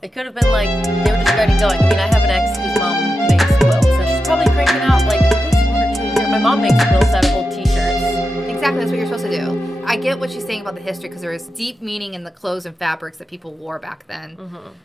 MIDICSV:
0, 0, Header, 1, 5, 480
1, 0, Start_track
1, 0, Key_signature, -4, "minor"
1, 0, Tempo, 425532
1, 473, Time_signature, 4, 2, 24, 8
1, 15154, End_track
2, 0, Start_track
2, 0, Title_t, "Violin section"
2, 0, Program_c, 0, 48
2, 475, Note_on_c, 0, 72, 107
2, 656, Note_off_c, 0, 72, 0
2, 712, Note_on_c, 0, 76, 80
2, 894, Note_off_c, 0, 76, 0
2, 952, Note_on_c, 0, 77, 83
2, 1629, Note_off_c, 0, 77, 0
2, 1670, Note_on_c, 0, 79, 79
2, 1852, Note_off_c, 0, 79, 0
2, 1914, Note_on_c, 0, 76, 82
2, 2365, Note_off_c, 0, 76, 0
2, 2391, Note_on_c, 0, 77, 106
2, 2573, Note_off_c, 0, 77, 0
2, 2633, Note_on_c, 0, 77, 81
2, 2815, Note_off_c, 0, 77, 0
2, 2881, Note_on_c, 0, 79, 97
2, 3553, Note_off_c, 0, 79, 0
2, 3592, Note_on_c, 0, 77, 83
2, 3773, Note_off_c, 0, 77, 0
2, 3827, Note_on_c, 0, 73, 82
2, 4281, Note_off_c, 0, 73, 0
2, 4318, Note_on_c, 0, 72, 93
2, 4497, Note_off_c, 0, 72, 0
2, 4549, Note_on_c, 0, 76, 80
2, 4732, Note_off_c, 0, 76, 0
2, 4794, Note_on_c, 0, 77, 80
2, 5470, Note_off_c, 0, 77, 0
2, 5509, Note_on_c, 0, 79, 85
2, 5692, Note_off_c, 0, 79, 0
2, 5746, Note_on_c, 0, 76, 95
2, 6200, Note_off_c, 0, 76, 0
2, 6233, Note_on_c, 0, 77, 101
2, 6415, Note_off_c, 0, 77, 0
2, 6473, Note_on_c, 0, 77, 78
2, 6654, Note_off_c, 0, 77, 0
2, 6715, Note_on_c, 0, 79, 84
2, 7390, Note_off_c, 0, 79, 0
2, 7434, Note_on_c, 0, 77, 95
2, 8110, Note_off_c, 0, 77, 0
2, 8150, Note_on_c, 0, 77, 82
2, 8285, Note_off_c, 0, 77, 0
2, 8629, Note_on_c, 0, 77, 94
2, 9545, Note_off_c, 0, 77, 0
2, 15154, End_track
3, 0, Start_track
3, 0, Title_t, "String section"
3, 0, Program_c, 1, 48
3, 472, Note_on_c, 1, 53, 81
3, 472, Note_on_c, 1, 67, 78
3, 472, Note_on_c, 1, 68, 88
3, 473, Note_on_c, 1, 60, 73
3, 2373, Note_off_c, 1, 53, 0
3, 2373, Note_off_c, 1, 60, 0
3, 2373, Note_off_c, 1, 67, 0
3, 2373, Note_off_c, 1, 68, 0
3, 2392, Note_on_c, 1, 56, 83
3, 2392, Note_on_c, 1, 58, 74
3, 2392, Note_on_c, 1, 61, 89
3, 4293, Note_off_c, 1, 56, 0
3, 4293, Note_off_c, 1, 58, 0
3, 4293, Note_off_c, 1, 61, 0
3, 4311, Note_on_c, 1, 60, 74
3, 4312, Note_on_c, 1, 48, 81
3, 4312, Note_on_c, 1, 67, 94
3, 4313, Note_on_c, 1, 65, 75
3, 6212, Note_off_c, 1, 60, 0
3, 6213, Note_off_c, 1, 48, 0
3, 6213, Note_off_c, 1, 65, 0
3, 6213, Note_off_c, 1, 67, 0
3, 6232, Note_on_c, 1, 58, 73
3, 6233, Note_on_c, 1, 56, 81
3, 6233, Note_on_c, 1, 61, 89
3, 8133, Note_off_c, 1, 56, 0
3, 8133, Note_off_c, 1, 58, 0
3, 8133, Note_off_c, 1, 61, 0
3, 8151, Note_on_c, 1, 60, 75
3, 8151, Note_on_c, 1, 68, 91
3, 8152, Note_on_c, 1, 53, 79
3, 8152, Note_on_c, 1, 67, 74
3, 12849, Note_off_c, 1, 53, 0
3, 12849, Note_off_c, 1, 60, 0
3, 12849, Note_off_c, 1, 67, 0
3, 12849, Note_off_c, 1, 68, 0
3, 15154, End_track
4, 0, Start_track
4, 0, Title_t, "808-style bass"
4, 0, Program_c, 2, 38
4, 470, Note_on_c, 2, 29, 108
4, 951, Note_on_c, 2, 41, 95
4, 968, Note_off_c, 2, 29, 0
4, 1071, Note_on_c, 2, 29, 99
4, 1088, Note_off_c, 2, 41, 0
4, 1186, Note_off_c, 2, 29, 0
4, 1192, Note_on_c, 2, 29, 110
4, 1432, Note_on_c, 2, 48, 100
4, 1449, Note_off_c, 2, 29, 0
4, 1551, Note_on_c, 2, 29, 98
4, 1568, Note_off_c, 2, 48, 0
4, 1666, Note_off_c, 2, 29, 0
4, 1672, Note_on_c, 2, 29, 109
4, 2018, Note_off_c, 2, 29, 0
4, 2033, Note_on_c, 2, 41, 104
4, 2378, Note_off_c, 2, 41, 0
4, 2392, Note_on_c, 2, 34, 113
4, 3199, Note_off_c, 2, 34, 0
4, 3713, Note_on_c, 2, 41, 107
4, 3943, Note_off_c, 2, 41, 0
4, 3952, Note_on_c, 2, 34, 104
4, 4065, Note_off_c, 2, 34, 0
4, 4072, Note_on_c, 2, 46, 105
4, 4302, Note_off_c, 2, 46, 0
4, 4312, Note_on_c, 2, 36, 114
4, 5003, Note_off_c, 2, 36, 0
4, 5031, Note_on_c, 2, 36, 107
4, 5262, Note_off_c, 2, 36, 0
4, 5512, Note_on_c, 2, 36, 110
4, 5858, Note_off_c, 2, 36, 0
4, 5872, Note_on_c, 2, 36, 103
4, 6218, Note_off_c, 2, 36, 0
4, 6233, Note_on_c, 2, 34, 114
4, 7508, Note_off_c, 2, 34, 0
4, 7553, Note_on_c, 2, 46, 101
4, 7783, Note_off_c, 2, 46, 0
4, 7793, Note_on_c, 2, 34, 106
4, 7908, Note_off_c, 2, 34, 0
4, 7913, Note_on_c, 2, 34, 107
4, 8143, Note_off_c, 2, 34, 0
4, 8153, Note_on_c, 2, 29, 111
4, 8286, Note_off_c, 2, 29, 0
4, 8632, Note_on_c, 2, 29, 110
4, 10027, Note_off_c, 2, 29, 0
4, 15154, End_track
5, 0, Start_track
5, 0, Title_t, "Drums"
5, 471, Note_on_c, 9, 42, 83
5, 584, Note_off_c, 9, 42, 0
5, 951, Note_on_c, 9, 42, 90
5, 1064, Note_off_c, 9, 42, 0
5, 1192, Note_on_c, 9, 42, 67
5, 1193, Note_on_c, 9, 37, 85
5, 1305, Note_off_c, 9, 42, 0
5, 1306, Note_off_c, 9, 37, 0
5, 1433, Note_on_c, 9, 39, 120
5, 1545, Note_off_c, 9, 39, 0
5, 1792, Note_on_c, 9, 42, 70
5, 1905, Note_off_c, 9, 42, 0
5, 1914, Note_on_c, 9, 42, 77
5, 2027, Note_off_c, 9, 42, 0
5, 2152, Note_on_c, 9, 37, 107
5, 2153, Note_on_c, 9, 42, 74
5, 2265, Note_off_c, 9, 37, 0
5, 2266, Note_off_c, 9, 42, 0
5, 2392, Note_on_c, 9, 42, 83
5, 2505, Note_off_c, 9, 42, 0
5, 2871, Note_on_c, 9, 42, 91
5, 2984, Note_off_c, 9, 42, 0
5, 3112, Note_on_c, 9, 37, 86
5, 3112, Note_on_c, 9, 42, 67
5, 3225, Note_off_c, 9, 37, 0
5, 3225, Note_off_c, 9, 42, 0
5, 3713, Note_on_c, 9, 42, 70
5, 3826, Note_off_c, 9, 42, 0
5, 3833, Note_on_c, 9, 39, 123
5, 3834, Note_on_c, 9, 42, 77
5, 3946, Note_off_c, 9, 39, 0
5, 3947, Note_off_c, 9, 42, 0
5, 4072, Note_on_c, 9, 37, 101
5, 4073, Note_on_c, 9, 42, 65
5, 4185, Note_off_c, 9, 37, 0
5, 4186, Note_off_c, 9, 42, 0
5, 4194, Note_on_c, 9, 42, 63
5, 4307, Note_off_c, 9, 42, 0
5, 4313, Note_on_c, 9, 42, 83
5, 4426, Note_off_c, 9, 42, 0
5, 4792, Note_on_c, 9, 42, 94
5, 4905, Note_off_c, 9, 42, 0
5, 5033, Note_on_c, 9, 37, 88
5, 5033, Note_on_c, 9, 42, 68
5, 5146, Note_off_c, 9, 37, 0
5, 5146, Note_off_c, 9, 42, 0
5, 5274, Note_on_c, 9, 39, 121
5, 5387, Note_off_c, 9, 39, 0
5, 5633, Note_on_c, 9, 42, 67
5, 5746, Note_off_c, 9, 42, 0
5, 5756, Note_on_c, 9, 42, 78
5, 5868, Note_off_c, 9, 42, 0
5, 5992, Note_on_c, 9, 37, 101
5, 5994, Note_on_c, 9, 42, 73
5, 6105, Note_off_c, 9, 37, 0
5, 6107, Note_off_c, 9, 42, 0
5, 6233, Note_on_c, 9, 42, 81
5, 6346, Note_off_c, 9, 42, 0
5, 6712, Note_on_c, 9, 42, 94
5, 6825, Note_off_c, 9, 42, 0
5, 6952, Note_on_c, 9, 42, 68
5, 6953, Note_on_c, 9, 37, 89
5, 7065, Note_off_c, 9, 37, 0
5, 7065, Note_off_c, 9, 42, 0
5, 7552, Note_on_c, 9, 42, 68
5, 7665, Note_off_c, 9, 42, 0
5, 7672, Note_on_c, 9, 39, 119
5, 7674, Note_on_c, 9, 42, 79
5, 7785, Note_off_c, 9, 39, 0
5, 7787, Note_off_c, 9, 42, 0
5, 7911, Note_on_c, 9, 37, 101
5, 7912, Note_on_c, 9, 42, 77
5, 7913, Note_on_c, 9, 46, 57
5, 8024, Note_off_c, 9, 37, 0
5, 8025, Note_off_c, 9, 42, 0
5, 8025, Note_off_c, 9, 46, 0
5, 8032, Note_on_c, 9, 42, 44
5, 8144, Note_off_c, 9, 42, 0
5, 8151, Note_on_c, 9, 38, 87
5, 8264, Note_off_c, 9, 38, 0
5, 8632, Note_on_c, 9, 49, 92
5, 8745, Note_off_c, 9, 49, 0
5, 15154, End_track
0, 0, End_of_file